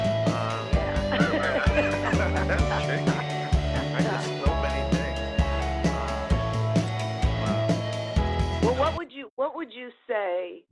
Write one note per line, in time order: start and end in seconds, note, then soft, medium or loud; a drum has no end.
0.00 0.25 A2 medium
0.00 0.28 A2 medium
0.00 0.23 E3 loud
0.00 0.27 E3 medium
0.00 0.28 A3 medium
0.00 0.25 A3 medium
0.00 0.29 C#4 medium
0.00 0.25 C#4 medium
0.00 0.17 E4 medium
0.00 0.28 E4 loud
0.00 0.26 E4 medium
0.00 0.17 A4 medium
0.00 0.17 C#5 medium
0.00 0.23 E5 medium
0.04 0.66 A2 medium
0.04 snare soft
0.04 ride medium
0.04 tambourine medium
0.23 0.71 E3 medium
0.23 0.48 A3 medium
0.23 0.47 C#4 medium
0.23 0.63 E4 medium
0.23 0.63 A4 medium
0.23 0.63 C#5 medium
0.23 0.48 D#5 loud
0.23 snare loud
0.23 ride medium
0.27 0.46 E4 medium
0.27 tambourine medium
0.47 0.71 A3 medium
0.47 0.71 C#4 medium
0.47 0.71 E4 medium
0.47 0.71 C#5 medium
0.47 ride medium
0.51 0.75 A3 soft
0.51 0.75 C#4 soft
0.51 0.74 E4 medium
0.51 tambourine medium
0.72 1.55 G1 loud
0.72 1.20 G2 medium
0.72 1.20 D3 loud
0.72 0.97 G3 medium
0.72 0.97 B3 medium
0.72 0.97 D4 loud
0.72 1.09 G4 loud
0.72 0.96 G4 medium
0.72 1.09 B4 medium
0.72 0.79 D5 medium
0.72 1.10 D5 loud
0.72 kick loud
0.72 ride loud
0.72 tambourine soft
0.95 1.44 G3 medium
0.95 1.44 B3 medium
0.95 1.43 D4 medium
0.95 1.42 G4 medium
0.95 1.85 D5 medium
0.95 kick medium
0.95 ride medium
0.95 tambourine medium
1.20 1.67 G3 medium
1.20 1.67 B3 medium
1.20 1.69 D4 medium
1.20 1.57 G4 medium
1.20 1.68 G4 medium
1.20 1.57 B4 medium
1.20 1.57 E5 medium
1.20 snare loud
1.20 ride medium
1.20 tambourine medium
1.43 1.65 G3 medium
1.43 1.65 B3 medium
1.43 1.66 D4 medium
1.43 1.66 G4 medium
1.43 ride medium
1.43 tambourine soft
1.65 2.08 G1 loud
1.65 2.12 G2 medium
1.65 2.13 D3 medium
1.65 1.90 G3 medium
1.65 1.90 B3 loud
1.65 1.90 D4 medium
1.65 1.89 G4 medium
1.65 2.03 G4 medium
1.65 2.03 B4 medium
1.65 2.13 B4 loud
1.65 2.03 D5 loud
1.65 kick loud
1.65 ride loud
1.65 tambourine medium
1.90 2.10 G3 medium
1.90 2.11 B3 medium
1.90 2.11 D4 medium
1.90 2.12 G4 medium
1.90 snare soft
1.90 ride medium
1.90 tambourine medium
2.11 2.35 E2 medium
2.11 2.36 G3 medium
2.11 2.36 B3 medium
2.11 2.35 D4 medium
2.11 2.50 D4 loud
2.11 2.35 G4 medium
2.11 2.50 G4 medium
2.11 2.50 B4 medium
2.11 2.59 C#5 medium
2.11 snare loud
2.11 ride loud
2.11 tambourine medium
2.36 2.58 D2 medium
2.36 2.58 G3 medium
2.36 2.59 B3 medium
2.36 2.58 D4 medium
2.36 2.58 G4 medium
2.36 ride medium
2.36 tambourine medium
2.58 2.80 D2 medium
2.58 3.06 D3 medium
2.58 2.83 A3 loud
2.58 2.82 D4 medium
2.58 2.81 F#4 medium
2.58 2.96 F#4 loud
2.58 2.97 A4 loud
2.58 2.93 D5 loud
2.58 2.97 D5 loud
2.58 kick loud
2.58 tambourine soft
2.58 crash medium
2.83 3.45 D3 loud
2.83 3.29 A3 medium
2.83 3.28 D4 medium
2.83 3.27 F#4 medium
2.83 ride medium
2.83 tambourine medium
2.96 snare soft
3.06 3.30 D3 medium
3.06 3.30 A3 medium
3.06 3.30 D4 medium
3.06 3.43 F#4 medium
3.06 3.30 F#4 medium
3.06 3.43 A4 medium
3.06 3.43 D5 medium
3.06 3.55 F#5 loud
3.06 snare loud
3.06 ride loud
3.06 tambourine medium
3.28 3.50 A3 medium
3.28 3.51 D4 medium
3.28 3.51 F#4 medium
3.28 ride medium
3.51 3.77 D2 loud
3.51 3.97 D3 medium
3.51 3.75 A3 medium
3.51 3.75 D4 medium
3.51 3.74 F#4 loud
3.51 3.89 F#4 medium
3.51 3.89 A4 medium
3.51 3.89 D5 medium
3.51 kick loud
3.51 ride loud
3.51 tambourine medium
3.56 4.02 E5 medium
3.75 4.37 D3 medium
3.75 3.98 A3 medium
3.75 3.99 D4 medium
3.75 3.99 F#4 medium
3.75 ride medium
3.75 tambourine medium
3.98 4.44 D3 medium
3.98 4.22 A3 medium
3.98 4.21 D4 loud
3.98 4.36 F#4 medium
3.98 4.20 F#4 medium
3.98 4.35 A4 medium
3.98 4.35 D5 medium
3.98 4.25 D5 loud
3.98 snare loud
3.98 ride loud
3.98 tambourine medium
4.21 4.45 A3 medium
4.21 4.45 D4 medium
4.21 4.44 F#4 medium
4.21 4.47 B4 medium
4.21 snare soft
4.21 ride medium
4.21 tambourine medium
4.45 5.28 C#2 loud
4.45 4.92 C#3 medium
4.45 5.37 E3 loud
4.45 4.68 G#3 loud
4.45 4.69 C#4 loud
4.45 4.68 E4 medium
4.45 4.82 E4 loud
4.45 4.83 G#4 loud
4.45 4.68 C#5 medium
4.45 4.83 C#5 loud
4.45 kick loud
4.45 ride medium
4.45 tambourine soft
4.68 5.16 G#3 medium
4.68 5.16 C#4 medium
4.68 5.14 E4 medium
4.68 5.58 C#5 medium
4.68 ride medium
4.68 tambourine medium
4.92 5.16 E3 medium
4.92 5.17 G#3 medium
4.92 5.29 E4 medium
4.92 5.29 G#4 medium
4.92 5.29 C#5 medium
4.92 snare loud
4.92 ride medium
4.92 tambourine medium
4.97 5.18 C#4 medium
4.97 5.17 E4 medium
5.15 5.37 G#3 medium
5.15 5.37 C#4 medium
5.15 5.39 E4 medium
5.15 ride medium
5.20 5.39 G#3 soft
5.20 5.40 C#4 soft
5.37 6.21 C#2 loud
5.37 5.85 C#3 medium
5.37 5.82 E3 medium
5.37 5.62 G#3 medium
5.37 5.61 C#4 loud
5.37 5.61 E4 loud
5.37 5.75 E4 medium
5.37 5.75 G#4 medium
5.37 5.75 C#5 loud
5.37 5.60 E5 medium
5.37 kick loud
5.37 ride loud
5.37 tambourine medium
5.61 5.81 G#3 medium
5.61 5.83 C#4 medium
5.61 5.84 E4 medium
5.61 5.84 F#5 medium
5.61 ride medium
5.61 tambourine medium
5.82 6.29 E3 medium
5.82 6.08 G#3 medium
5.82 6.07 C#4 medium
5.82 6.07 E4 medium
5.82 6.22 G#4 medium
5.82 6.08 E5 medium
5.82 snare loud
5.82 ride medium
5.82 tambourine loud
5.87 6.22 E4 medium
5.87 6.08 E4 medium
5.87 6.22 C#5 loud
6.07 6.30 G#3 medium
6.07 6.29 C#4 medium
6.07 6.31 E4 medium
6.07 6.31 C#5 medium
6.07 ride medium
6.07 tambourine medium
6.30 6.52 A1 loud
6.30 6.77 A2 medium
6.30 7.22 E3 medium
6.30 6.54 A3 loud
6.30 6.53 C#4 loud
6.30 6.54 E4 medium
6.30 6.68 E4 loud
6.30 6.65 A4 loud
6.30 6.68 A4 loud
6.30 6.68 C#5 loud
6.30 kick loud
6.30 ride loud
6.30 tambourine soft
6.35 6.80 C#4 medium
6.53 7.16 A2 loud
6.53 7.00 A3 medium
6.53 6.99 C#4 medium
6.53 6.99 E4 medium
6.53 ride medium
6.53 tambourine medium
6.76 7.02 E3 medium
6.76 7.14 E4 medium
6.76 7.14 A4 medium
6.76 7.14 C#5 medium
6.76 snare loud
6.76 ride loud
6.76 tambourine loud
6.81 7.03 A3 medium
6.81 7.03 C#4 medium
6.81 7.01 E4 medium
6.81 7.25 F#5 loud
6.99 7.22 A3 medium
6.99 7.22 C#4 medium
6.99 7.23 E4 medium
6.99 ride medium
7.22 7.49 A1 loud
7.22 7.70 A2 medium
7.22 7.68 E3 medium
7.22 7.47 A3 loud
7.22 7.47 C#4 medium
7.22 7.60 E4 medium
7.22 7.45 E4 medium
7.22 7.60 A4 medium
7.22 7.61 C#5 medium
7.22 kick loud
7.22 ride loud
7.22 tambourine medium
7.26 7.71 E5 loud
7.46 8.09 A2 medium
7.46 7.68 A3 medium
7.46 7.69 C#4 medium
7.46 7.70 E4 medium
7.46 snare soft
7.46 ride medium
7.46 tambourine medium
7.69 8.15 E3 medium
7.69 7.92 A3 medium
7.69 7.92 C#4 medium
7.69 7.91 E4 medium
7.69 8.07 E4 medium
7.69 8.07 A4 medium
7.69 8.07 C#5 medium
7.69 8.17 D#5 medium
7.69 snare loud
7.69 ride loud
7.69 tambourine loud
7.92 8.16 A3 medium
7.92 8.16 C#4 medium
7.92 8.15 E4 medium
7.92 ride medium
7.92 tambourine medium
7.98 8.19 A3 soft
8.16 8.98 E1 medium
8.16 8.64 E2 medium
8.16 8.64 B2 medium
8.16 8.41 E3 loud
8.16 8.40 G#3 loud
8.16 8.40 B3 loud
8.16 8.54 E4 loud
8.16 8.39 E4 medium
8.16 8.54 G#4 loud
8.16 8.54 B4 loud
8.16 8.65 E5 loud
8.16 kick loud
8.16 ride medium
8.16 tambourine soft
8.39 8.86 E3 medium
8.39 8.86 G#3 medium
8.39 8.85 B3 medium
8.39 8.84 E4 medium
8.39 kick medium
8.39 ride medium
8.39 tambourine medium
8.52 snare soft
8.62 8.98 E3 medium
8.62 8.98 G#3 medium
8.62 8.98 B3 medium
8.62 8.98 E4 medium
8.62 8.98 G#4 medium
8.62 8.98 B4 medium
8.62 snare loud
8.62 ride loud
8.62 tambourine medium
8.66 8.98 E5 medium
8.85 8.98 E3 medium
8.85 8.98 G#3 medium
8.85 8.98 B3 medium
8.85 8.98 E4 medium
8.85 ride medium
8.85 tambourine soft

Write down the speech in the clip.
Um, yeah. yeah. that's tricky, right? There's so many things. Um, wow. well, I- what would you what would you say?